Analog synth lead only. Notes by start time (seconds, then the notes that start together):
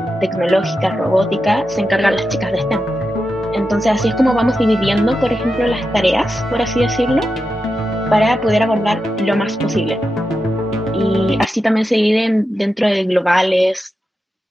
0.07 E5
0.56 F#5
0.63 E5
0.91 D#5
1.19 C#5
2.04 D#5
2.31 C#5
3.16 A4
4.00 F#5
4.56 E5
5.12 E5
5.40 D#5
6.24 E5
6.80 F#5
7.64 E5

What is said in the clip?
tecnológicas, robótica, se encargan las chicas de STEM. Entonces, así es como vamos dividiendo, por ejemplo, las tareas, por así decirlo, para poder abordar lo más posible. Y así también se dividen dentro de globales,